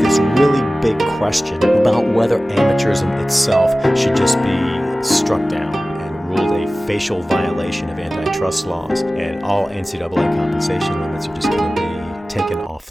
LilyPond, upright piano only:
<<
  \new Staff \with { instrumentName = "Upright piano" } { \time 4/4 \key ees \mixolydian \tempo 4 = 95 <g bes ees' g'>4 r4. <g bes ees' f'>4 r8 | <aes des' f' aes'>4. r8 <bes c' e' g'>8 <bes c' e' a' bes'>4 r8 | \key f \dorian <aes ees' f'>4. r8 <aes ees' f'>4. <aes c' g'>8~ | <aes c' g'>4 r4 <aes c' g'>4. r8 |
<aes ees' f'>4. r8 <aes ees' aes'>4. r8 | }
  \new Staff \with { instrumentName = "Upright piano" } { \clef bass \time 4/4 \key ees \mixolydian <ees, ees>2.~ <ees, ees>8 r8 | <des, des>2 <c, c>2 | \key f \dorian <ees, ees>2.~ <ees, ees>8 <ees, ees>8~ | <ees, ees>2.~ <ees, ees>8 r8 |
<ees, ees>1 | }
>>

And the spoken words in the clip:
this really big question about whether amateurism itself should just be struck down and ruled a facial violation of antitrust laws. And all NCAA compensation limits are just going to be taken off